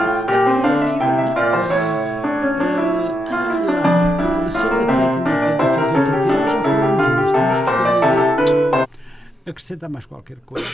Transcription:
Already playing: A2 F4 G5
0.28 A#2 G4
0.46 C4
0.64 D3 D4 F5
0.81 E5
1.00 C3 E4 G5
1.18 E5
1.36 A#2 F4 D5
1.53 C5
1.70 A2 E4 C#5
2.24 D4
2.42 C#4
2.60 D4
2.78 E4
3.32 F4
3.50 E4
3.68 D4
3.84 F2 D4 D5
4.19 G2 E4
4.54 A2 F4
4.71 A#3
4.88 C3 C4 E5
5.25 A#2 D4
5.42 D5
5.59 C3 E4 C5
5.78 A#4
5.95 C#3 C#4 A4
6.13 G4
6.29 A2 D4 A4
6.47 A#4
6.64 C#3 E4 A4
6.82 G4
6.99 D3 F4
7.18 G4
7.34 C3 A4
7.50 A#4
7.67 A#2 C5
7.85 D5
8.02 C3 E4 A4
8.10 G4
8.18 A4
8.38 D3 B4
8.73 C3 C5

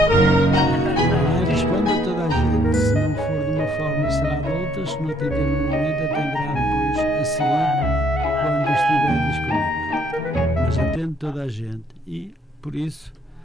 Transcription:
Already playing: G#2 G#3 D#4 G#4 D#5 D#6
0.00 D#3
0.10 F#1 F#2 A#3 D#4 A#4
0.21 F#3
0.32 A#3
0.43 D#4
0.53 F#4 D#5 F#5 A#5
0.63 A#4
0.74 D#5
0.85 D#6
0.96 E1 E2 E3 B3 E4 G#4 G#5 B5
1.07 B3
1.19 E4
1.30 B4
1.41 D#2 D#3 E4 G#4
1.52 D#4
1.63 G#3
1.74 G#4
1.86 D#4 B4 G#5 B5
1.97 G#4
2.08 G#5
2.20 B5
2.30 D#2 D#3 A#3 G4 G5 A#5
2.42 D#4
2.53 G#2 A#3 G#4
2.61 B3 G4 A#4
2.66 D#4
2.70 G#1 G#4 B4, triangle
2.75 G#2
2.96 D#5
3.17 D#4 G#4 B4 C#5
3.59 D#4 G#4 B4 D#5
3.85 C#3
3.90 A#3
3.94 E4
3.99 A#4 E5
4.03 C#2 C#3
4.24 D#5
4.45 A#3 E4 A#4 C#5
4.87 A#3 E4 A#4
5.08 C#3 A#4
5.16 A#3 B4
5.21 D#4
5.25 G4
5.30 C#2 C#3 C#5
5.71 A#3 D#4 G4 D#5
6.14 A#3 D#4 G4 G5
6.35 B2 A#5
6.43 G#3
6.47 D#4
6.52 B1 B2 G#4 G#5
6.97 G#3 D#4 G#4 D#5
7.40 G#3 D#4 G#4 F#5
7.64 C#3
7.69 C#4
7.73 E4
7.78 C#2 G#4
7.82 C#3 E5
8.17 F#5
8.23 C#4 E4 G#4 E5
8.65 C#4 E4 G#4 G#5
8.90 D#3
8.94 A#3
8.99 D#4
9.03 G4
9.08 D#2 G5
9.50 A#3 D#4 G4 A#5
9.93 A#3 D#4 G4 G5
10.13 A#4
10.17 E3
10.22 G#3 B4
10.26 B3
10.30 G#4
10.35 E1 E2 G#3 B3 G#4 C#5
10.56 C#3 E5
10.64 A3
10.68 C#4
10.73 C#2 E4
10.77 C#2 A3 C#4 E4 D#5

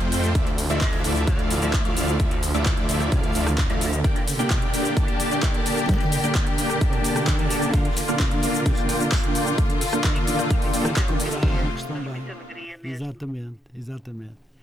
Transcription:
Already playing: C3 A3 F4
0.00 F2 A3 C4 F4 C5 G5, closed hi-hat
0.12 open hi-hat, shaker
0.24 closed hi-hat, shaker
0.35 D2 D3 F3 A3 E4 F4 D5 E5, kick, closed hi-hat, shaker
0.47 closed hi-hat
0.58 open hi-hat, shaker
0.70 D2 A3 E4 F4 D5 E5, closed hi-hat, shaker
0.81 kick, clap, closed hi-hat, shaker
0.93 closed hi-hat
1.04 D2 A3 E4 F4 D5 E5, open hi-hat, shaker
1.16 closed hi-hat, shaker
1.27 D2 A3 E4 F4 D5 F5, kick, closed hi-hat, shaker
1.39 closed hi-hat
1.50 open hi-hat, shaker
1.62 D2 A3 E4 F4 D5 E5, closed hi-hat, shaker
1.73 kick, clap, closed hi-hat, shaker
1.85 D2 A3 E4 F4 D5 F5, closed hi-hat
1.97 open hi-hat, shaker
2.08 closed hi-hat, shaker
2.20 D2 A3 E4 F4 D5 E5, kick, closed hi-hat, shaker
2.31 closed hi-hat
2.43 open hi-hat, shaker
2.54 D2 A3 E4 F4 D5 E5, closed hi-hat, shaker
2.66 kick, clap, closed hi-hat, shaker
2.77 closed hi-hat
2.89 D2 A3 E4 F4 D5 E5, open hi-hat, shaker
3.00 cross-stick, closed hi-hat, shaker
3.12 D2 A3 E4 F4 D5 F5, kick, closed hi-hat, shaker
3.24 closed hi-hat
3.35 D2 A3 E4 F4 D5 F5, open hi-hat, shaker
3.47 cross-stick, closed hi-hat, shaker
3.58 kick, clap, closed hi-hat, shaker
3.70 D2 A3 E4 F4 D5 F5, closed hi-hat
3.81 open hi-hat, shaker
3.93 closed hi-hat, shaker
4.04 A#3 D4 G4 D5 G5, kick, closed hi-hat, shaker
4.16 closed hi-hat
4.28 open hi-hat, shaker
4.39 A#3 D4 G4 D5 G5, closed hi-hat, shaker
4.50 kick, clap, closed hi-hat, shaker
4.62 closed hi-hat
4.74 A#3 D4 G4 D5 G5, open hi-hat, shaker
4.85 closed hi-hat, shaker
4.97 A#3 D4 G4 D5 A5, kick, closed hi-hat, shaker
5.08 closed hi-hat
5.20 open hi-hat, shaker
5.31 A#3 D4 G4 D5 G5, closed hi-hat, shaker
5.43 kick, clap, closed hi-hat, shaker
5.54 A#3 D4 G4 D5 A5, closed hi-hat
5.66 open hi-hat, shaker
5.77 closed hi-hat, shaker
5.89 A#3 D4 G4 D5 G5, kick, closed hi-hat, shaker
6.01 closed hi-hat
6.12 open hi-hat, shaker
6.24 A#3 D4 G4 D5 G5, closed hi-hat, shaker
6.35 kick, clap, closed hi-hat, shaker
6.47 closed hi-hat
6.58 A#3 D4 G4 D5 G5, open hi-hat, shaker
6.70 cross-stick, closed hi-hat, shaker
6.81 A#3 D4 G4 D5 A5, kick, closed hi-hat, shaker
6.93 closed hi-hat
7.04 open hi-hat, shaker
7.16 A#3 D4 G4 D5 G5, cross-stick, closed hi-hat, shaker
7.27 kick, clap, closed hi-hat, shaker
7.39 A#3 D4 G4 D5 A5, closed hi-hat
7.50 open hi-hat, shaker
7.62 closed hi-hat, shaker
7.74 A#3 D4 F4 D5 F5, kick, closed hi-hat, shaker
7.85 closed hi-hat
7.97 open hi-hat, shaker
8.08 A#3 D4 F4 D5 F5, closed hi-hat, shaker
8.20 kick, clap, closed hi-hat, shaker
8.31 closed hi-hat
8.43 A#3 D4 F4 D5 F5, open hi-hat, shaker
8.54 closed hi-hat, shaker
8.66 A#3 D4 F4 D5 G5, kick, closed hi-hat, shaker
8.77 closed hi-hat
8.89 open hi-hat, shaker
9.00 A#3 D4 F4 D5 F5, closed hi-hat, shaker
9.12 kick, clap, closed hi-hat, shaker
9.24 A#3 D4 F4 D5 G5, closed hi-hat
9.35 open hi-hat, shaker
9.47 closed hi-hat, shaker
9.58 A#3 D4 F4 A4 D5 F5, kick, closed hi-hat, shaker
9.70 closed hi-hat
9.81 open hi-hat, shaker
9.93 A#3 D4 F4 D5 F5, cross-stick, closed hi-hat, shaker
10.04 kick, clap, closed hi-hat, shaker
10.16 closed hi-hat
10.27 A#3 D4 F4 D5 F5, open hi-hat, shaker
10.39 cross-stick, closed hi-hat, shaker
10.50 A#3 D4 F4 D5 G5, kick, closed hi-hat, shaker
10.62 open hi-hat
10.74 A#3 D4 F4 D5 G5, open hi-hat, shaker
10.85 cross-stick, closed hi-hat, shaker
10.96 kick, clap, closed hi-hat, shaker
11.08 A#3 D4 F4 D5 G5, closed hi-hat
11.20 open hi-hat, shaker
11.31 closed hi-hat, shaker
11.43 F1 C3 A3 C4 F4 C5 F5, kick

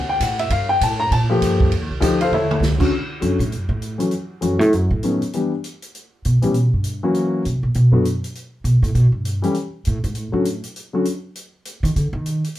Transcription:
Already playing: D2
0.09 G5
0.20 A2 F#5, kick, hi-hat pedal, ride
0.39 E5, ride
0.50 G2 F5, kick, ride
0.69 G5
0.81 A2 A5, kick, hi-hat pedal, ride
1.00 A#5
1.11 A#2 A5, kick, ride
1.30 F3 A3 A#3 G4
1.42 G2, kick, hi-hat pedal, ride
1.60 kick
1.71 F2, kick, ride
1.81 D#2
1.90 C2
2.00 D2 F3 A3 D#4 G4, kick, hi-hat pedal, ride
2.21 F4 A4 C5 F5, ride
2.31 E2 E4 A4 C#5 E5, mid tom
2.51 mid tom
2.60 C#2, snare, hi-hat pedal
2.78 D3 A3 C#4 F#4, kick, crash
3.21 F#2 D3 F#3 A3 C#4 F#4, closed hi-hat
3.39 A2, closed hi-hat
3.52 F#2, closed hi-hat
3.69 A2
3.82 closed hi-hat
3.98 E3 F#3 A3 C#4 F#4, closed hi-hat
4.11 closed hi-hat
4.41 F#2 E3 F#3 A3 C#4 F#4, closed hi-hat
4.59 A2, closed hi-hat
4.73 F#2, closed hi-hat
4.91 A2
5.03 D#3 F#3 A3 B3 C#4, closed hi-hat
5.22 closed hi-hat
5.33 E3 G3 B3 D4 G4, closed hi-hat
5.64 closed hi-hat
5.82 closed hi-hat
5.95 closed hi-hat
6.25 B2, closed hi-hat
6.42 A2 E3 G3 B3 C#4 G4, closed hi-hat
6.54 B2, closed hi-hat
6.73 G2
6.84 closed hi-hat
7.03 E3 F#3 A#3 C#4 F#4
7.14 closed hi-hat
7.45 C3, closed hi-hat
7.63 A#2
7.74 B2, closed hi-hat
7.92 F#2 D3 F#3 A3 B3 F#4
8.05 closed hi-hat
8.24 closed hi-hat
8.35 closed hi-hat
8.64 B2, closed hi-hat
8.82 A2, closed hi-hat
8.95 B2, closed hi-hat
9.25 closed hi-hat
9.42 E3 G3 A3 C#4 G4, closed hi-hat
9.54 closed hi-hat
9.85 A2, closed hi-hat
10.04 G#2, closed hi-hat
10.15 A2, closed hi-hat
10.32 A2 D3 F#3 A3 C#4 F#4
10.45 closed hi-hat
10.63 closed hi-hat
10.76 closed hi-hat
10.93 D3 F#3 A3 C#4 F#4
11.05 closed hi-hat
11.35 closed hi-hat
11.65 closed hi-hat
11.83 D#3, closed hi-hat
11.96 D3, closed hi-hat
12.13 D#3
12.26 closed hi-hat
12.44 closed hi-hat
12.55 closed hi-hat

